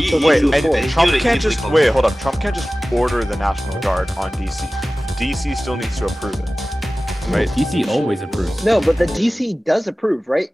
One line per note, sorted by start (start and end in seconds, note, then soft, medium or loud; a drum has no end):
0.00 0.17 D2 medium
0.00 0.34 D6 medium
0.08 0.13 G2 loud
0.08 snare soft
0.08 open hi-hat loud
0.08 shaker medium
0.22 0.28 D2 medium
0.22 closed hi-hat soft
0.33 0.41 C2 medium
0.33 0.44 C2 medium
0.33 8.34 G5 medium
0.33 kick loud
0.33 closed hi-hat medium
0.33 shaker medium
0.46 0.53 C2 medium
0.46 closed hi-hat soft
0.58 0.66 C2 medium
0.58 open hi-hat loud
0.58 shaker medium
0.71 0.81 C2 medium
0.71 snare medium
0.71 closed hi-hat soft
0.83 0.91 C3 loud
0.83 kick loud
0.83 snare loud
0.83 clap loud
0.83 closed hi-hat medium
0.83 shaker medium
0.97 1.00 C3 medium
0.97 closed hi-hat soft
1.08 1.42 G1 loud
1.08 1.13 F#2 loud
1.08 open hi-hat loud
1.08 shaker medium
1.22 1.25 B1 loud
1.22 closed hi-hat soft
1.33 1.41 E3 medium
1.33 kick loud
1.33 closed hi-hat medium
1.33 shaker medium
1.47 1.53 C2 medium
1.47 1.56 C2 medium
1.47 snare soft
1.58 1.73 C2 medium
1.58 open hi-hat loud
1.58 shaker medium
1.71 1.81 C3 medium
1.83 2.17 C2 medium
1.83 kick loud
1.83 snare loud
1.83 clap loud
1.83 closed hi-hat medium
1.83 shaker medium
1.97 2.00 C3 medium
1.97 closed hi-hat soft
2.08 2.13 F#2 loud
2.08 snare soft
2.08 open hi-hat medium
2.08 shaker medium
2.21 2.28 C2 medium
2.21 snare soft
2.21 closed hi-hat soft
2.33 2.41 C2 medium
2.33 2.44 C2 loud
2.33 kick loud
2.33 closed hi-hat medium
2.33 shaker medium
2.46 2.53 C2 medium
2.46 closed hi-hat soft
2.58 2.66 C2 medium
2.58 snare medium
2.58 open hi-hat medium
2.58 shaker medium
2.72 2.81 C2 medium
2.72 closed hi-hat soft
2.83 2.91 C3 loud
2.83 kick loud
2.83 snare loud
2.83 clap loud
2.83 closed hi-hat medium
2.83 shaker medium
2.97 3.00 C3 medium
2.97 open hi-hat medium
3.08 3.42 G1 medium
3.08 3.13 F#2 loud
3.08 clap medium
3.08 open hi-hat loud
3.08 shaker medium
3.22 3.25 B1 loud
3.22 closed hi-hat soft
3.33 3.41 E3 medium
3.33 kick loud
3.33 closed hi-hat medium
3.33 shaker medium
3.47 3.53 C2 medium
3.47 3.56 C2 medium
3.58 3.73 C2 medium
3.58 open hi-hat loud
3.58 shaker medium
3.72 3.81 C3 medium
3.72 closed hi-hat soft
3.83 4.17 C2 medium
3.83 kick loud
3.83 snare loud
3.83 clap loud
3.83 closed hi-hat medium
3.83 shaker medium
3.97 4.01 C3 medium
3.97 closed hi-hat soft
4.08 4.13 F#2 loud
4.08 snare soft
4.08 open hi-hat loud
4.08 shaker medium
4.22 4.28 C2 medium
4.22 closed hi-hat medium
4.33 4.44 C2 loud
4.33 4.41 C2 medium
4.33 kick loud
4.33 closed hi-hat medium
4.33 shaker medium
4.47 4.53 C2 medium
4.47 closed hi-hat soft
4.58 4.66 C2 medium
4.58 open hi-hat loud
4.58 shaker medium
4.71 4.81 C2 medium
4.71 snare medium
4.71 closed hi-hat soft
4.83 4.91 C3 loud
4.83 kick loud
4.83 snare loud
4.83 clap loud
4.83 closed hi-hat medium
4.83 shaker medium
4.96 5.01 C3 medium
4.96 closed hi-hat soft
5.08 5.42 G1 loud
5.08 5.13 F#2 loud
5.08 open hi-hat loud
5.08 shaker medium
5.22 5.26 B1 loud
5.22 closed hi-hat soft
5.33 5.41 E3 medium
5.33 kick loud
5.33 closed hi-hat medium
5.33 shaker medium
5.46 5.56 C2 loud
5.46 5.53 C2 medium
5.46 snare soft
5.57 5.73 C2 medium
5.57 open hi-hat medium
5.57 shaker medium
5.72 5.81 C3 medium
5.83 6.17 C2 medium
5.83 kick loud
5.83 snare loud
5.83 clap loud
5.83 closed hi-hat medium
5.83 shaker medium
5.97 6.00 C3 medium
5.97 closed hi-hat medium
6.08 6.13 F#2 loud
6.08 snare soft
6.08 open hi-hat medium
6.08 shaker medium
6.21 6.28 C2 medium
6.21 snare soft
6.21 closed hi-hat medium
6.33 6.41 C2 medium
6.33 6.44 C2 loud
6.33 kick loud
6.33 closed hi-hat medium
6.33 shaker medium
6.47 6.53 C2 medium
6.47 closed hi-hat soft
6.58 6.66 C2 medium
6.58 snare medium
6.58 open hi-hat medium
6.58 shaker medium
6.72 6.81 C2 medium
6.72 closed hi-hat soft
6.82 6.91 C3 loud
6.82 kick loud
6.82 snare loud
6.82 clap loud
6.82 closed hi-hat medium
6.82 shaker medium
6.97 7.00 C3 medium
6.97 open hi-hat medium
7.08 7.42 G1 loud
7.08 7.13 F#2 loud
7.08 snare loud
7.08 clap medium
7.08 open hi-hat loud
7.08 shaker medium
7.22 7.25 B1 loud
7.22 snare medium
7.22 closed hi-hat soft
7.22 shaker medium
7.33 7.41 E3 medium
7.33 kick loud
7.33 snare medium
7.33 closed hi-hat medium
7.33 shaker medium
7.47 7.53 C2 medium
7.47 7.56 C2 medium
7.47 snare loud
7.47 closed hi-hat soft
7.47 shaker medium
7.58 7.73 C2 medium
7.58 open hi-hat loud
7.58 shaker medium
7.72 7.78 G2 medium
7.72 closed hi-hat soft
7.83 snare loud
8.33 8.38 D2 loud
8.33 8.44 D2 loud
8.33 9.17 A5 medium
8.33 kick loud
8.33 closed hi-hat medium
8.33 crash loud
8.33 shaker medium
8.47 8.53 D2 medium
8.47 closed hi-hat soft
8.58 cross-stick medium
8.58 open hi-hat loud
8.58 shaker medium
8.72 8.81 D2 medium
8.72 8.76 A2 loud
8.72 snare medium
8.72 snare soft
8.83 8.91 F#2 medium
8.83 kick loud
8.83 cross-stick soft
8.83 snare loud
8.83 clap loud
8.83 closed hi-hat medium
8.83 shaker medium
8.97 9.06 E2 medium
8.97 closed hi-hat soft
9.07 9.17 A1 loud
9.07 9.16 C#2 medium
9.07 cross-stick medium
9.07 open hi-hat loud
9.07 shaker medium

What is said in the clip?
he- social wait, easily- and for. Trump can't just wait. Hold up, Trump can't just order the National Guard on DC. The DC still needs to approve it. No, Right. DC always approves. No, but the Yeah. DC does approve, right?